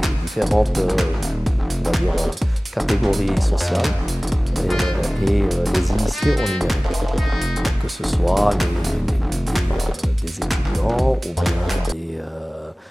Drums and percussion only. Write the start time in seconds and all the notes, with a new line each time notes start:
0.03 kick, snare, clap, closed hi-hat, ride
0.27 open hi-hat, ride
0.42 closed hi-hat
0.46 closed hi-hat
0.51 kick, closed hi-hat, ride
0.66 snare, closed hi-hat
0.75 open hi-hat, ride
0.89 snare, closed hi-hat
0.99 kick, snare, clap, closed hi-hat, ride
1.13 snare
1.23 open hi-hat, ride
1.46 kick, closed hi-hat, ride
1.70 open hi-hat, ride
1.85 snare, open hi-hat
1.94 kick, snare, clap, closed hi-hat, ride
2.18 open hi-hat, ride
2.32 closed hi-hat
2.37 closed hi-hat
2.42 kick, closed hi-hat, ride
2.56 closed hi-hat, ride
2.65 open hi-hat, ride
2.80 closed hi-hat
2.89 kick, snare, clap, closed hi-hat, ride
3.04 clap
3.13 open hi-hat, ride
3.28 ride
3.37 kick, closed hi-hat, ride
3.61 snare, open hi-hat, ride
3.68 snare, ride
3.75 snare, closed hi-hat, ride
3.80 snare, ride
3.84 kick, snare, clap, closed hi-hat, ride
4.08 open hi-hat, ride
4.23 closed hi-hat
4.27 closed hi-hat
4.32 kick, closed hi-hat, ride
4.46 snare, closed hi-hat
4.56 open hi-hat, ride
4.70 snare, closed hi-hat
4.80 kick, snare, clap, closed hi-hat, ride
4.94 snare
5.03 open hi-hat, ride
5.27 kick, closed hi-hat, ride
5.51 open hi-hat, ride
5.66 snare, open hi-hat
5.75 kick, snare, clap, closed hi-hat, ride
5.89 snare
5.99 open hi-hat, ride
6.13 closed hi-hat
6.18 closed hi-hat
6.22 kick, closed hi-hat, ride
6.37 closed hi-hat, ride
6.46 open hi-hat, ride
6.61 closed hi-hat
6.70 kick, snare, clap, closed hi-hat, ride
6.85 clap
6.94 open hi-hat, ride
7.08 ride
7.18 kick, closed hi-hat, ride
7.42 open hi-hat, ride
7.56 closed hi-hat
7.65 kick, snare, clap, closed hi-hat, ride
7.89 open hi-hat, ride
8.04 closed hi-hat
8.08 closed hi-hat
8.13 kick, closed hi-hat, ride
8.28 snare, closed hi-hat
8.37 open hi-hat, ride
8.51 snare, closed hi-hat
8.61 kick, snare, clap, closed hi-hat, ride
8.75 snare
8.84 open hi-hat, ride
9.08 kick, closed hi-hat, ride
9.32 open hi-hat, ride
9.47 snare, open hi-hat
9.56 kick, snare, clap, closed hi-hat, ride
9.80 open hi-hat, ride
9.94 closed hi-hat
9.99 closed hi-hat
10.03 kick, closed hi-hat, ride
10.18 closed hi-hat, ride
10.27 open hi-hat, ride
10.42 closed hi-hat
10.51 kick, snare, clap, closed hi-hat, ride
10.66 clap
10.75 kick, open hi-hat, ride
10.89 ride
10.99 kick, closed hi-hat, ride
11.22 open hi-hat, ride
11.37 closed hi-hat
11.46 kick, snare, clap, closed hi-hat, ride
11.70 clap, open hi-hat, ride
11.85 closed hi-hat
11.89 closed hi-hat